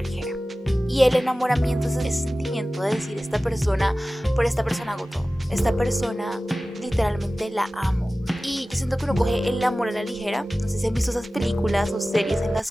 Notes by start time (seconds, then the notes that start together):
Already playing: F1 G3 F4 G4 A#4 C5
0.04 shaker
0.22 A#4, shaker
0.23 shaker
0.50 shaker
0.66 A#1 G4, kick, closed hi-hat, shaker
0.95 shaker
1.11 snare, shaker
1.40 shaker
1.50 D3 C4
1.55 D2 E4, kick, closed hi-hat, shaker
1.60 F4 G4 E5
1.82 shaker
1.84 shaker
2.00 D2, shaker
2.03 shaker
2.27 shaker
2.45 A#4, closed hi-hat, shaker
2.73 shaker
2.90 snare, shaker
3.17 shaker
3.34 B1, closed hi-hat, shaker
3.62 kick, shaker
3.79 A4, kick, shaker
4.07 shaker
4.24 C2 C5, kick, closed hi-hat, shaker
4.51 shaker
4.69 snare, shaker
4.98 shaker
5.13 closed hi-hat, shaker
5.14 F1, shaker
5.40 shaker
5.42 shaker
5.52 G3 F4
5.58 G1 A4, kick, shaker
5.61 A#4, shaker
5.65 C5
5.85 shaker
6.03 closed hi-hat, shaker
6.31 shaker
6.49 snare, shaker
6.75 shaker
6.92 F1, kick, closed hi-hat, shaker
7.20 shaker
7.38 shaker
7.66 shaker
7.83 A#1, kick, closed hi-hat, shaker
8.09 shaker
8.27 snare, shaker
8.56 shaker
8.71 F1, closed hi-hat, shaker
8.99 shaker
9.00 shaker
9.10 G3 F4
9.16 G1 A4, kick, shaker
9.19 A#4, shaker
9.23 C5
9.43 shaker
9.61 closed hi-hat, shaker
9.91 shaker
10.07 shaker
10.34 shaker
10.50 G1, closed hi-hat, shaker
10.79 shaker
10.95 kick, shaker
11.24 shaker
11.36 G3 F4 A4
11.41 E1 A#4 D5, closed hi-hat, shaker
11.68 shaker
11.84 G4 C5, shaker
12.14 A4 D5, snare, shaker
12.29 F1 A#4 E5, closed hi-hat, shaker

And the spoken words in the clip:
ligera. Y el enamoramiento es ese sentimiento de decir, esta persona, por esta persona hago todo. Esta persona literalmente la amo. Y yo siento que uno coge el amor a la ligera. No sé si han visto esas películas o series en las